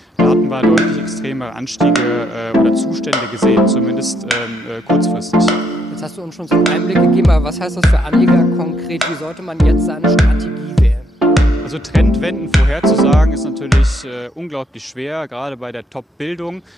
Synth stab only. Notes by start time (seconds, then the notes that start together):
0.19 F3 A3 D4 F4
0.63 F3 A3 D4 E4
1.80 F3 A3 D4 F4
2.54 G3 A3 C4 E4
3.42 G3 A3 C4 E4
3.57 G3 A3 C4 E4
4.89 F3 A3 D4 F4
5.33 F3 A3 D4 F4
6.51 F3 A3 D4 F4
6.95 F3 A#3 C4 F4
8.13 F3 A#3 C4 F4
8.28 F3 A#3 C4 F4
9.60 F3 A3 D4 F4
10.04 F3 A3 D4 F4
11.21 F3 A3 D4 F4
11.95 G3 A3 C4 E4
12.83 G3 A3 C4 E4
12.98 G3 A3 C4 E4